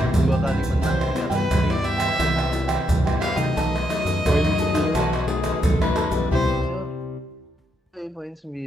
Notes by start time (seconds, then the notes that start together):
Already playing: C3 G3 B3 E4 G4
0.02 surdo
0.13 G2, surdo, pandeiro, shaker
0.25 surdo
0.31 B4 C5 G5, pandeiro, shaker
0.46 G3 B3 E4 B4 C5 G5, pandeiro, surdo
0.60 C2, pandeiro, shaker, surdo
0.72 surdo
0.81 C2 C3 G3 B3 E4 B4 C5 G5, pandeiro, shaker, surdo
1.00 B4 C5 G5, pandeiro, tamborim, shaker
1.14 G3 B3 E4, muted cavaquinho stroke, pandeiro, tamborim, shaker
1.30 G2 B4 G5, pandeiro, shaker, surdo
1.50 G2, pandeiro, tamborim, shaker, surdo
1.68 G3 B3 E4 D5, pandeiro, tamborim, shaker
1.82 E4 B4 C5 E5 G5, pandeiro
1.98 B4 C5 G5, pandeiro, tamborim, shaker, surdo
2.18 C2 C3 G3 B3 E4 B4 C5 G5, pandeiro, tamborim, shaker, surdo
2.36 B4 C5 G5, pandeiro, tamborim, shaker
2.51 G3 B3 E4, muted cavaquinho stroke, pandeiro, shaker
2.68 B4 C5 G5, pandeiro, tamborim, shaker, surdo
2.88 C2 G2, pandeiro, shaker, surdo
3.05 G3 B3 E4 B4 C5 G5, pandeiro, tamborim, shaker, surdo
3.20 E4 B4 C5 F5 G5, pandeiro, tamborim
3.35 C3 F#3 A3 D#4 B4 C5 D#5 G5, pandeiro, shaker
3.56 B1 B2 D#4 A4 B4 D#5, pandeiro, shaker, surdo
3.74 A4 B4 D#5, pandeiro, tamborim, shaker
3.89 F#3 A3 D#4, muted cavaquinho stroke, pandeiro, tamborim, shaker, surdo
4.05 F#2 A4 B4 D#5, pandeiro, shaker, surdo
4.25 F#2 F#4, pandeiro, tamborim, shaker, surdo
4.44 F#3 A3 D#4, pandeiro, tamborim, shaker
4.58 D#4 G#4 A4 B4 D#5, pandeiro, shaker
4.74 A4 B4 D#5, pandeiro, tamborim, shaker, surdo
4.94 B1 B2 F#3 A3 D#4 F#4 A4 B4 D#5, pandeiro, tamborim, shaker, surdo
5.12 A4 B4 D#5, pandeiro, tamborim, shaker
5.27 F#3 A3 D#4 G#4, muted cavaquinho stroke, pandeiro
5.43 A4 B4 D#5, pandeiro, tamborim, shaker, surdo
5.62 B1 F#2 A4, pandeiro, shaker, surdo
5.81 F#3 A3 D#4 A4 B4 D#5, pandeiro, tamborim, shaker, surdo
5.95 D#4 A4 B4 D#5, pandeiro, tamborim
6.11 B1 G3 B3 E4 A4 B4 D#5, pandeiro, shaker
6.31 C2 C3 G3 E4 G4 B4 C5 G5, surdo